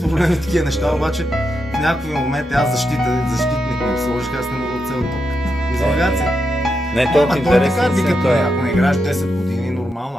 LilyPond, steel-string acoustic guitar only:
\new Staff \with { instrumentName = "Steel-string acoustic guitar" } { \time 6/8 \key cis \dorian \tempo 4. = 48 << { b'4 b4 b8 b'8 | b'4 b4 b8 fis'8 | b'4 b2 | b'4. gis'16 ais'8. e'8 | } \\ { cis8 gis4 gis,4. | b,8 gis4 b,4. | cis8 gis4 cis8 r8 e8 | fis8 b4 fis8 cis'4 | } >> }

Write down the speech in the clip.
проблеми такива неща, Да. обаче в някакви моменти аз защита, защитник ме сложих, аз не мога да оцеля топката. Излагаци. Не, Е, то е той е така, ти като не, е. ако не играеш 10 години, нормално.